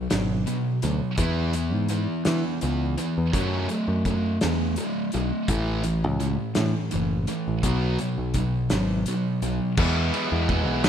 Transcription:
0.10 G#1 B2 F#3, snare, closed hi-hat
0.46 B2 F#3, closed hi-hat
0.82 D2 B2 F#3, closed hi-hat
1.17 E2 E3 B3 E4, kick, closed hi-hat
1.53 E3 B3, closed hi-hat
1.74 G#2
1.89 E3 B3, closed hi-hat
2.25 E3 B3, snare, closed hi-hat
2.61 C#2 E3 B3, closed hi-hat
2.97 E3 B3, closed hi-hat
3.18 E2
3.33 F#2 F#3 A3 C#4, kick, closed hi-hat
3.69 F#3 A3, closed hi-hat
3.88 F#2
4.05 F#3 A3, kick, closed hi-hat
4.41 E2 F#3 A3, snare, closed hi-hat
4.76 F#3 A3, closed hi-hat
5.12 B1 F#3 A3, closed hi-hat
5.48 A1 A2 E3 A3, kick, closed hi-hat
5.84 A2 E3, closed hi-hat
6.04 C#2
6.19 A2 E3, closed hi-hat
6.55 A2 E3, snare, closed hi-hat
6.91 F#1 A2 E3, closed hi-hat
7.27 A2 E3, closed hi-hat
7.48 A1
7.63 B1 B2 F#3 B3, kick, closed hi-hat
7.99 B2 F#3, closed hi-hat
8.18 B1
8.34 B2 F#3, kick, closed hi-hat
8.70 G#1 B2 F#3, snare, closed hi-hat
9.06 B2 F#3, closed hi-hat
9.42 B1 B2 F#3, closed hi-hat
9.77 E2 E3 G#3 B3 E4, kick, crash
10.13 E3 G#3 B3 E4, ride
10.32 E2
10.49 E3 G#3 B3 E4, kick, ride
10.68 B1
10.84 E3 G#3 B3, snare, ride

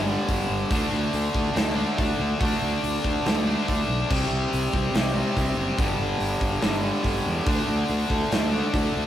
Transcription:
Already playing: G1 G2 D3 G3
0.07 G2 D3 G3
0.27 G1 G2 D3 G3, kick, open hi-hat
0.49 G1
0.70 D2 D3 A3 D4, kick, open hi-hat
0.93 D2
1.13 D2, open hi-hat
1.34 D2, kick
1.55 D2 D3 A3 D4, snare, open hi-hat
1.76 D3 A3 D4
1.97 D2 D3 A3 D4, kick, open hi-hat
2.19 D2
2.39 D2 D3 A3 D4, kick, open hi-hat
2.62 D2
2.83 D2, open hi-hat
3.04 D2, kick
3.25 D2 D3 A3 D4, snare, open hi-hat
3.46 D3 A3 D4
3.67 D2 D3 A3 D4, kick, open hi-hat
3.88 B1
4.09 C2 C3 G3 C4 G4 D5, kick, crash
4.30 C2
4.53 C2, open hi-hat
4.73 C2, kick
4.94 C2 C3 G3 C4, snare, open hi-hat
5.15 C3 G3 C4
5.36 C2 C3 G3 C4, kick, snare, open hi-hat
5.57 F#1
5.77 G1 G2 D3 G3 D4 A4, kick, open hi-hat
5.99 G1
6.20 G1, open hi-hat
6.41 G1, kick
6.61 G1 G2 D3 G3, snare, open hi-hat
6.83 G2 D3 G3
7.03 G1 G2 D3 G3, kick, snare, open hi-hat
7.26 E2
7.45 D2 D3 A3 D4 A4 E5, kick, open hi-hat
7.69 D2
7.88 D2, open hi-hat
8.10 D2, kick
8.31 D2 D3 A3 D4, snare, open hi-hat
8.52 D3 A3 D4
8.73 D2 D3 A3 D4, kick, open hi-hat
8.95 D2

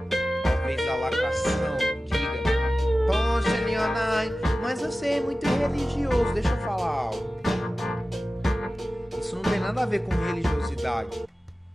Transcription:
Already playing: F2
0.09 A#3 F4 A#4 C5, closed hi-hat
0.43 D#2 C3 A#3 D4 D#4 G4 A#4, kick, closed hi-hat
0.76 D4 D#4 A#4, closed hi-hat
1.10 D4 D#4 A#4 C5, closed hi-hat
1.44 D2 A#3 D4 D#4 G4 A#4, snare, closed hi-hat
1.77 D4 D#4 A4 C5, closed hi-hat
2.10 A#3 D4 D#4 G4 A#4, kick, closed hi-hat
2.14 A#4
2.44 C2 C3 A#3 D4 D#4 G4 A#4, kick, closed hi-hat
2.77 D4 D#4 A#4, closed hi-hat
2.90 A4
3.11 D4 D#4 G4 A#4, closed hi-hat
3.44 A1 A#3 D4 D#4 G4 A#4, snare, closed hi-hat
3.77 C3 A#3 D4 D#4 G4 A#4, closed hi-hat
4.10 D4 D#4 A#4, closed hi-hat
4.43 G1 G2 F3 A#3 D4 F4 A4, kick, closed hi-hat
4.77 A#3 F4 A4, closed hi-hat
5.10 A#3 F4 A4, closed hi-hat
5.44 F1 F3 A#3 D4 F4 A4, snare, closed hi-hat
5.77 A#3 F4 A#4, closed hi-hat
6.11 F3 A#3 D4 F4 A4, kick, snare, closed hi-hat
6.44 A1 G2 F3 A#3 D4 F4 C5, kick, closed hi-hat
6.77 A#3 F4 A4, closed hi-hat
7.11 A#3 F4 A4, closed hi-hat
7.44 A#1 F3 A#3 D4 F4 A4, snare, closed hi-hat
7.78 G2 F3 A#3 D4 F4 A4, closed hi-hat
8.11 A#3 F4 C5, closed hi-hat
8.44 G1 G2 F3 A#3 D4 F4 A4, kick, closed hi-hat
8.78 A#3 F4 A4, closed hi-hat
9.11 A#3 F4 A4, closed hi-hat
9.44 A#1 F3 A#3 D4 F4 A4, snare, closed hi-hat
9.77 A#3 F4 A4, closed hi-hat
10.11 F3 A#3 D4 F4 A4, kick, closed hi-hat
10.44 D2 G2 F3 A#3 D4 F4 A4, kick, closed hi-hat
10.76 A#3 F4 A#4, closed hi-hat
11.10 A#3 F4 A4, closed hi-hat

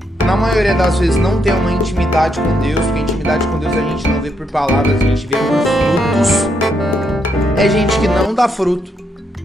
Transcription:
0.20 G1 A3 C4 F4, high bongo, claves
0.53 high bongo
0.68 C2 A3 C4 F4, high bongo, claves
0.84 high bongo
1.00 high bongo
1.08 A3 C4 G4
1.16 G1, high bongo, low bongo, claves
1.32 high bongo
1.47 A3 C4 F4, high bongo, claves
1.81 high bongo
1.96 D2 A3 C4 F4, high bongo
2.13 high bongo, claves
2.29 high bongo
2.36 A3 C4 F4
2.45 G1, high bongo, low bongo
2.61 high bongo
2.76 A3 C4 E4, high bongo, claves
3.09 high bongo
3.25 D2 A3 C4 F4, high bongo, claves
3.41 high bongo
3.57 high bongo
3.65 A3 C4 F4
3.73 D2, high bongo, low bongo, claves
3.89 high bongo
4.04 D2 A3 C4 D4, low bongo, claves
4.68 G1 G3 B3 D#4, low bongo, claves
4.84 G1 G3 B3 D#4, low bongo, claves
5.00 G1 G3 B3 D#4, low bongo, claves
5.33 C3 A3, high bongo, claves
5.40 E3 A3 A#3 D4
5.48 F3 D4
5.65 E3 C4, high bongo
5.80 G2, high bongo, claves
5.97 D3 A#3, high bongo
6.04 E3 A3 A#3 D4
6.13 A#2 G3, high bongo
6.28 F2 E3 A3 A#3 D4, high bongo, low bongo, claves
6.45 high bongo
6.61 C3 A3, high bongo, claves
6.69 D#3 G3 A3 D4
6.78 C3 G3
6.93 high bongo
7.09 C2, high bongo
7.25 high bongo, claves
7.33 D#3 G3 A3 D4
7.41 D#5, high bongo
7.57 C2 D#3 G3 A3 D#4 D5, high bongo, low bongo
7.73 G5, high bongo
7.89 C3 A3, high bongo, claves
7.97 E3 A3 A#3 D4
8.05 F3 D4
8.21 E3 C4, high bongo

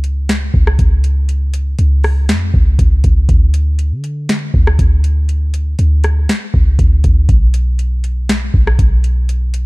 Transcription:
Already playing: C#2
0.04 closed hi-hat
0.29 snare, closed hi-hat
0.54 C#2, kick
0.67 cross-stick
0.79 C#2, kick, closed hi-hat
1.04 closed hi-hat
1.29 closed hi-hat
1.54 closed hi-hat
1.79 C#2, closed hi-hat
2.04 cross-stick, open hi-hat
2.29 F2, snare, closed hi-hat
2.54 C#2, kick
2.79 C#2, kick, closed hi-hat
3.04 C#2, kick, closed hi-hat
3.29 D2, kick, closed hi-hat
3.54 closed hi-hat
3.79 closed hi-hat
3.91 D3
4.04 closed hi-hat
4.29 snare, closed hi-hat
4.54 D2, kick
4.67 cross-stick
4.79 D2, kick, closed hi-hat
5.04 closed hi-hat
5.29 closed hi-hat
5.54 closed hi-hat
5.79 D2, closed hi-hat
6.04 cross-stick, closed hi-hat
6.29 snare, closed hi-hat
6.54 C#2, kick
6.79 D2, kick, closed hi-hat
7.04 D2, kick, closed hi-hat
7.29 B1, kick, closed hi-hat
7.54 closed hi-hat
7.79 closed hi-hat
8.04 closed hi-hat
8.29 snare, closed hi-hat
8.54 B1, kick
8.67 cross-stick
8.79 B1, kick, closed hi-hat
9.04 closed hi-hat
9.29 closed hi-hat
9.54 closed hi-hat

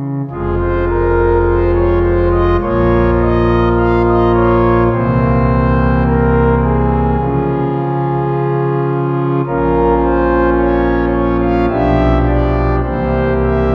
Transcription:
Already playing: C#3
0.31 F1 F2 F3 G#3 F4 G#4
0.60 C5
0.90 A#4
1.47 C5
1.75 C#5
2.05 C5
2.33 D#5
2.62 A#1 A#2 F3 A#3 F4 C#5
3.20 D#5
3.78 F5
4.08 D#5
4.35 C#5
4.92 C2 C3 E3 A#3 C4 C5
6.07 A#4
6.62 G#4
7.20 C#3 F3 C#4 F4
9.46 A#1 A#2 F3 C#4 F4 A#4
10.02 C5
10.58 C#5
11.13 C#5
11.41 F5
11.69 B1 B2 F3 D4 G4 E5
12.27 D5
12.83 C2 C3 E3 A#3 G4 C5
13.43 E5

